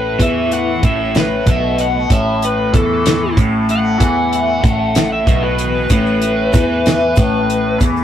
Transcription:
0.00 0.15 A1 medium
0.00 0.18 A2 loud
0.00 0.73 E3 medium
0.00 1.36 A3 medium
0.00 0.20 B4 medium
0.12 2.56 A2 medium
0.19 0.79 E2 medium
0.19 0.82 E3 loud
0.19 0.52 E5 medium
0.19 kick medium
0.19 closed hi-hat medium
0.52 0.83 F#5 medium
0.52 closed hi-hat medium
0.73 3.16 E3 medium
0.83 1.43 A1 loud
0.83 1.46 A2 medium
0.83 1.15 E5 medium
0.83 kick loud
0.83 closed hi-hat medium
1.15 1.47 B4 medium
1.15 snare loud
1.15 closed hi-hat medium
1.36 1.94 A3 medium
1.46 2.06 B1 medium
1.46 2.10 B2 medium
1.46 kick loud
1.46 closed hi-hat medium
1.50 1.79 E5 medium
1.78 2.11 F#5 medium
1.78 closed hi-hat medium
1.94 3.79 A3 medium
2.10 2.70 A1 loud
2.10 2.73 A2 loud
2.10 2.42 E5 medium
2.10 kick loud
2.10 closed hi-hat medium
2.42 2.74 B4 medium
2.42 closed hi-hat medium
2.56 5.02 A2 medium
2.73 3.33 E2 loud
2.73 3.36 E3 medium
2.73 3.35 A4 medium
2.73 kick loud
2.73 closed hi-hat medium
3.06 snare loud
3.06 closed hi-hat medium
3.17 5.62 E3 medium
3.37 3.97 A1 medium
3.37 3.99 A2 loud
3.37 kick loud
3.37 closed hi-hat medium
3.69 5.09 F#5 medium
3.69 closed hi-hat medium
3.79 4.39 A3 medium
3.99 4.60 E2 medium
3.99 4.63 E3 loud
3.99 kick medium
3.99 closed hi-hat medium
4.33 closed hi-hat medium
4.39 6.24 A3 medium
4.63 5.23 A1 medium
4.63 5.26 A2 medium
4.63 kick loud
4.63 closed hi-hat medium
4.95 snare loud
4.95 closed hi-hat medium
5.02 7.43 A2 medium
5.12 5.43 E5 medium
5.27 5.87 B1 medium
5.27 5.90 B2 loud
5.27 kick loud
5.27 closed hi-hat medium
5.44 5.90 B4 medium
5.58 closed hi-hat medium
5.63 8.03 E3 medium
5.90 6.50 A1 loud
5.90 6.53 A2 loud
5.90 7.78 B4 loud
5.90 kick medium
5.90 closed hi-hat medium
5.90 shaker medium
6.06 shaker soft
6.22 6.85 A3 medium
6.22 closed hi-hat medium
6.53 7.14 E2 loud
6.53 7.16 E3 loud
6.53 kick loud
6.53 closed hi-hat medium
6.53 shaker medium
6.85 8.03 A3 medium
6.85 snare loud
6.85 closed hi-hat medium
7.16 7.77 A1 loud
7.16 7.79 A2 loud
7.16 kick loud
7.16 closed hi-hat medium
7.16 shaker medium
7.43 8.03 A2 medium
7.50 closed hi-hat medium
7.80 8.03 E2 loud
7.80 8.03 E3 loud
7.80 kick loud
7.80 closed hi-hat medium
7.80 shaker medium
7.97 shaker soft

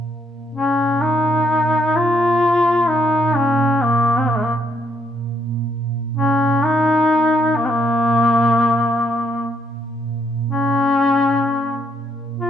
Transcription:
0.00 10.50 A#2 soft
0.55 1.03 C#4 medium
1.01 1.97 D#4 medium
1.96 2.89 F4 loud
2.88 3.37 D#4 medium
3.35 3.83 C#4 medium
3.81 4.20 A#3 medium
4.18 4.30 C4 medium
4.28 4.38 A#3 medium
4.36 4.45 G#3 medium
4.44 4.53 A#3 medium
6.17 6.66 C#4 medium
6.64 7.58 D#4 loud
7.57 7.67 A#3 medium
7.65 9.50 A#3 medium
7.65 7.71 C4 medium
10.50 12.50 A#2 soft
10.50 11.88 C#4 loud
12.40 12.50 F4 loud

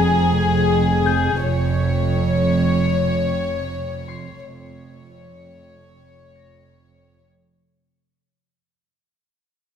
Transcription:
0.00 1.40 F1 soft
0.00 1.39 F2 soft
0.00 1.39 G#4 soft
0.00 1.02 G#5 soft
0.00 2.71 G#5 soft
0.00 0.27 A#5 soft
0.00 2.71 G#6 soft
1.06 3.31 G6 soft
1.43 4.41 F1 soft
1.43 4.41 F2 soft
1.43 4.41 C#5 soft
4.08 7.55 C6 soft
4.08 7.55 C7 soft
4.44 7.28 F1 soft
4.44 7.27 F2 soft
4.44 7.27 C#5 soft
6.35 7.55 A#6 soft

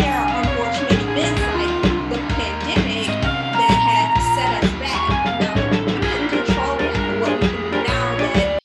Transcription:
0.00 0.34 C2 medium
0.00 0.25 F2 medium
0.00 0.25 D3 loud
0.00 0.13 G#5 loud
0.15 0.29 G#5 medium
0.28 0.42 F2 medium
0.28 0.42 D3 medium
0.28 0.45 F5 loud
0.28 snare soft
0.28 ride medium
0.43 0.81 F1 medium
0.43 0.87 F2 medium
0.43 0.88 C3 loud
0.43 kick medium
0.43 snare soft
0.43 ride medium
0.47 0.61 C#5 medium
0.62 0.76 F5 medium
0.74 0.91 C#5 medium
0.74 snare soft
0.74 ride medium
0.90 1.15 A1 medium
0.90 1.18 F2 medium
0.90 1.18 D3 medium
0.90 1.07 G#4 medium
0.90 kick medium
0.90 snare loud
0.90 ride medium
1.09 1.22 G#4 medium
1.21 1.33 A#1 medium
1.21 1.35 F2 medium
1.21 1.36 D3 medium
1.21 1.38 G#4 loud
1.21 snare soft
1.21 ride medium
1.36 1.74 D2 loud
1.36 1.80 F2 medium
1.36 1.81 D#3 loud
1.36 1.54 G#4 medium
1.36 kick medium
1.36 snare soft
1.36 ride medium
1.54 1.98 F4 medium
1.68 snare soft
1.68 ride medium
1.83 2.20 C2 medium
1.83 2.11 F2 medium
1.83 2.11 D3 medium
1.83 kick medium
1.83 snare loud
1.83 ride medium
2.14 2.28 F2 medium
2.14 2.28 D3 medium
2.14 snare soft
2.14 ride medium
2.29 2.66 D#2 medium
2.29 2.73 D#3 medium
2.29 2.73 A#3 medium
2.29 kick medium
2.29 snare soft
2.29 ride medium
2.60 snare soft
2.60 ride medium
2.76 3.01 G2 medium
2.76 3.04 D#3 medium
2.76 3.04 C4 loud
2.76 kick medium
2.76 snare loud
2.76 ride medium
3.07 3.19 G#2 medium
3.07 3.21 D#3 medium
3.07 3.22 C4 medium
3.07 3.25 D#5 loud
3.07 snare soft
3.07 ride medium
3.22 3.59 C3 medium
3.22 3.66 D#3 medium
3.22 3.66 C#4 medium
3.22 3.54 F5 medium
3.22 kick medium
3.22 snare soft
3.22 ride medium
3.53 3.69 A#5 medium
3.53 snare soft
3.53 ride medium
3.68 4.06 A#2 medium
3.68 3.97 D#3 medium
3.68 3.97 C4 loud
3.68 4.60 A#5 loud
3.68 kick medium
3.68 snare loud
3.68 ride medium
4.00 4.14 D#3 medium
4.00 4.14 C4 medium
4.00 snare soft
4.00 ride medium
4.15 4.52 A#1 medium
4.15 4.59 A#2 medium
4.15 4.59 F3 loud
4.15 kick medium
4.15 snare soft
4.15 ride medium
4.46 snare soft
4.46 ride medium
4.62 4.86 D2 medium
4.62 4.90 A#2 medium
4.62 4.90 G3 medium
4.62 kick medium
4.62 snare loud
4.62 ride medium
4.93 5.05 D#2 medium
4.93 5.07 A#2 medium
4.93 5.07 G3 medium
4.93 5.09 C#6 loud
4.93 snare soft
4.93 ride medium
5.08 5.45 F1 loud
5.08 5.52 F2 medium
5.08 5.52 C3 medium
5.08 5.25 G#5 medium
5.08 kick medium
5.08 snare medium
5.25 5.41 F5 medium
5.25 snare medium
5.40 5.55 D#5 medium
5.40 snare medium
5.55 6.02 A1 medium
5.55 5.83 F2 medium
5.55 5.83 D3 medium
5.55 5.71 C#5 medium
5.55 kick medium
5.55 snare medium
5.71 5.97 A4 loud
5.71 snare loud
5.86 6.00 F2 medium
5.86 6.00 D3 medium
5.86 snare medium
5.98 6.02 G4 medium
6.02 6.39 A#1 medium
6.02 6.45 A#2 medium
6.02 6.46 F3 medium
6.02 6.11 G#4 medium
6.02 kick medium
6.02 snare soft
6.02 crash loud
6.32 6.40 D4 medium
6.32 6.40 G4 medium
6.32 6.40 G#4 medium
6.32 6.49 A#4 medium
6.32 6.41 C5 medium
6.32 snare soft
6.32 ride medium
6.48 6.73 D2 medium
6.48 6.76 A#2 medium
6.48 6.76 G3 medium
6.48 6.80 A#4 medium
6.48 kick medium
6.48 snare loud
6.48 ride medium
6.79 6.92 D#2 medium
6.79 6.93 A#2 medium
6.79 6.93 G3 medium
6.79 6.87 D4 medium
6.79 6.87 G4 medium
6.79 6.87 G#4 medium
6.79 6.96 A#4 medium
6.79 6.87 C5 medium
6.79 snare soft
6.79 ride medium
6.95 7.32 G2 medium
6.95 7.38 A#2 medium
6.95 7.38 G#3 medium
6.95 7.25 A#4 medium
6.95 kick medium
6.95 snare soft
6.95 ride medium
7.26 7.34 D4 medium
7.26 7.34 G4 medium
7.26 7.34 G#4 medium
7.26 7.73 G#4 medium
7.26 7.34 C5 medium
7.26 snare soft
7.26 ride medium
7.41 7.78 F2 medium
7.41 7.69 A#2 medium
7.41 7.69 G3 medium
7.41 kick medium
7.41 snare loud
7.41 ride medium
7.72 7.86 A#2 medium
7.72 7.86 G3 medium
7.72 7.80 D4 medium
7.72 7.80 G4 medium
7.72 7.80 G#4 medium
7.72 7.88 A#4 medium
7.72 7.81 C5 medium
7.72 snare soft
7.72 ride medium
7.88 8.24 A#1 medium
7.88 8.31 A#2 medium
7.88 8.31 F3 medium
7.88 8.34 C#5 medium
7.88 kick medium
7.88 snare soft
7.88 ride medium
8.18 8.26 D4 medium
8.18 8.26 G4 medium
8.18 8.27 G#4 medium
8.18 8.27 D5 medium
8.18 snare soft
8.18 ride medium
8.34 8.59 D2 medium
8.34 8.59 A#2 medium
8.34 8.59 G3 medium
8.34 8.59 D5 medium
8.34 kick medium
8.34 snare loud
8.34 ride medium

